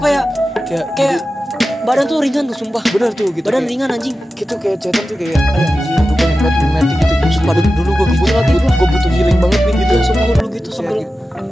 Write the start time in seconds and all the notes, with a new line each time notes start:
Already playing: G#5, impact
0.15 F#5, closed hi-hat
0.35 E5, closed hi-hat
0.56 F#5, cross-stick
0.67 closed hi-hat
0.77 G#5, closed hi-hat
0.98 closed hi-hat
1.19 G#5, closed hi-hat
1.51 closed hi-hat
1.60 E5, snare, clap
1.92 closed hi-hat
2.02 closed hi-hat
2.34 closed hi-hat
2.64 closed hi-hat
2.76 closed hi-hat
2.85 snare, clap
3.06 closed hi-hat
3.27 closed hi-hat
3.48 closed hi-hat
3.69 closed hi-hat
3.90 cross-stick
4.01 closed hi-hat
4.10 closed hi-hat
4.31 closed hi-hat
4.52 closed hi-hat
4.84 closed hi-hat
4.94 snare, clap
5.26 closed hi-hat
5.32 C#2 C#3 G#5, kick, closed hi-hat
5.39 closed hi-hat
5.56 E3 G#5
5.67 C#2, closed hi-hat
5.77 C#3 F#5
5.98 C#2 G#3, kick, closed hi-hat
6.09 closed hi-hat
6.18 C#3 E5, snare, clap
6.39 B3 G#5, closed hi-hat
6.60 C#3, closed hi-hat
6.81 C#3 C#4 F#5, closed hi-hat
6.92 C#2
7.02 C#2 C#3 E5, kick, closed hi-hat
7.23 E3 F#5, cross-stick
7.34 closed hi-hat
7.43 G#2 C#3 G#5, closed hi-hat
7.64 C#2 G#3, kick, closed hi-hat
7.85 C#3 G#5, closed hi-hat
8.06 C#2 B3
8.17 closed hi-hat
8.27 C#3 E5, snare, clap
8.38 C#3
8.48 C#2 C#4, kick
8.59 closed hi-hat
8.69 B1 B2 F#5, kick, closed hi-hat
8.89 D3 F#5
9.01 closed hi-hat
9.10 B2 E5
9.31 B1 F#3, kick, closed hi-hat
9.42 closed hi-hat
9.52 B2 D5, snare, clap
9.73 A3 F#5, closed hi-hat
9.94 B2, closed hi-hat
10.14 C#2 B3 E5, closed hi-hat
10.26 B1
10.35 B1 B2 D5, kick, closed hi-hat